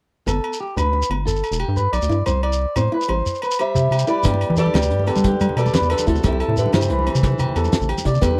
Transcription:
0.27 G1 B3 A4, low agogo, shekere
0.44 low agogo
0.53 shekere
0.60 G4
0.77 D2 D4 B4, low agogo, shekere
0.93 D4
1.02 shekere
1.10 G1 B3, low agogo
1.27 A4, shekere
1.36 shekere
1.44 low agogo, shekere
1.52 E1, shekere
1.60 G4, low agogo
1.68 G2
1.77 B4, shekere
1.93 B1 D5, low agogo, shekere
2.02 D2, shekere
2.09 G2 E4, shekere
2.26 C2 C4 C5, low agogo, shekere
2.43 D5, low agogo
2.52 shekere
2.76 A2 C4 C5, low agogo, shekere
2.92 E4 B4
3.02 shekere
3.08 A1 G3 C5, low agogo
3.26 shekere
3.35 shekere
3.42 B4, low agogo, shekere
3.51 shekere
3.59 G3 C5 E5, muted clean electric guitar stroke, low agogo, shekere
3.75 C3, shekere
3.91 C3 G4, low agogo, shekere
3.99 shekere
4.07 G3 E4 B4 D5, shekere
4.23 G2 B3 G4, kick, closed hi-hat, muted conga, low agogo, shekere
4.34 high conga
4.41 closed hi-hat, low agogo
4.50 E3, low conga
4.57 G3 A4 B4 D5, closed hi-hat, shekere
4.66 high conga
4.74 D2 D4 G4, snare, closed hi-hat, muted conga, low agogo
4.82 low conga, shekere
4.90 G2 D4, closed hi-hat
4.99 high conga
5.06 D3 B3 G4 A4 B4, snare, closed hi-hat, low agogo
5.16 G3, low conga, shekere
5.24 G4, kick, closed hi-hat, muted conga, shekere
5.32 high conga
5.41 G3, closed hi-hat, low agogo, shekere
5.49 low conga
5.57 B2 G3 A4 B4 D5, closed hi-hat, low agogo, shekere
5.66 high conga, shekere
5.74 B4, snare, closed hi-hat, muted conga, shekere
5.82 E2, low conga, shekere
5.90 D3 G4 A4 B4, closed hi-hat, low agogo
5.98 high conga, low conga, shekere
6.07 D2 C3 E4 F#4 A4, kick, closed hi-hat, shekere
6.15 low conga, shekere
6.23 C2 C3 C4 G4 A4, kick, closed hi-hat, muted conga, low agogo, shekere
6.27 E4
6.32 high conga
6.40 A4, closed hi-hat, low agogo
6.48 A2, low conga
6.57 D3 G4 B4, closed hi-hat, shekere
6.66 high conga
6.72 G2 E3 E4 G4 C5, snare, closed hi-hat, muted conga, low agogo
6.81 low conga, shekere
6.90 C2 E4 B4, closed hi-hat
6.99 high conga
7.07 C4, muted clean electric guitar stroke, closed hi-hat, low agogo
7.15 C3, low conga, shekere
7.23 kick, closed hi-hat, muted conga, shekere
7.32 high conga
7.39 C3 G4, closed hi-hat, low agogo, shekere
7.49 low conga
7.56 E2 A4, closed hi-hat, low agogo, shekere
7.64 high conga, shekere
7.73 snare, closed hi-hat, muted conga, shekere
7.81 A1, low conga, shekere
7.89 G4, closed hi-hat, low agogo
7.98 high conga, low conga, shekere
8.05 C3 D5, muted nylon-string guitar stroke, kick, closed hi-hat, shekere
8.14 low conga, shekere
8.21 E2 D3 B3 G4 B4, kick, closed hi-hat, muted conga, low agogo, shekere
8.31 high conga

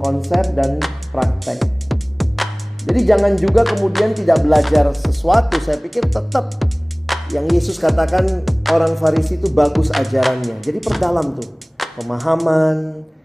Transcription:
Already playing: F#2
0.04 closed hi-hat
0.24 closed hi-hat
0.34 C#2, kick
0.44 closed hi-hat
0.63 closed hi-hat
0.83 clap, closed hi-hat
1.03 closed hi-hat
1.22 F#2, kick, closed hi-hat
1.42 open hi-hat
1.61 C#2, kick, closed hi-hat
1.81 closed hi-hat
1.91 C#2, kick
2.01 closed hi-hat
2.20 G#2, kick, closed hi-hat
2.40 clap, closed hi-hat
2.60 closed hi-hat
2.79 closed hi-hat
2.89 C#2, kick
2.99 closed hi-hat
3.18 closed hi-hat
3.38 closed hi-hat
3.48 G#2, kick
3.58 closed hi-hat
3.67 clap
3.77 closed hi-hat
3.97 clap, closed hi-hat
4.16 closed hi-hat
4.36 C#2, kick, closed hi-hat
4.56 C#2, kick, closed hi-hat, open hi-hat
4.62 clap, closed hi-hat
4.69 closed hi-hat
4.75 G#1, kick, closed hi-hat
4.95 closed hi-hat
5.05 G#1, kick
5.15 closed hi-hat
5.34 G#1, kick, closed hi-hat
5.53 clap, closed hi-hat
5.73 closed hi-hat
5.93 closed hi-hat
6.03 G#2, kick
6.12 closed hi-hat
6.32 closed hi-hat
6.52 closed hi-hat
6.61 D#2, kick
6.71 closed hi-hat
6.91 closed hi-hat
7.10 clap, closed hi-hat
7.30 closed hi-hat
7.50 G#2, kick, closed hi-hat
7.69 open hi-hat
7.89 C#2, kick, closed hi-hat
8.08 closed hi-hat
8.18 C#2, kick
8.28 closed hi-hat
8.48 G#2, kick, closed hi-hat
8.67 clap, closed hi-hat
8.87 closed hi-hat
9.06 closed hi-hat
9.16 C#2, kick
9.26 closed hi-hat
9.46 closed hi-hat
9.65 closed hi-hat
9.75 G#2, kick
9.85 closed hi-hat
9.95 clap
10.05 closed hi-hat
10.24 clap, closed hi-hat
10.44 closed hi-hat
10.63 closed hi-hat
10.83 closed hi-hat, open hi-hat
10.90 clap, closed hi-hat
10.96 closed hi-hat
11.03 closed hi-hat
11.22 closed hi-hat
11.42 closed hi-hat
11.62 closed hi-hat
11.81 clap, closed hi-hat
12.01 closed hi-hat
12.20 closed hi-hat
12.40 closed hi-hat

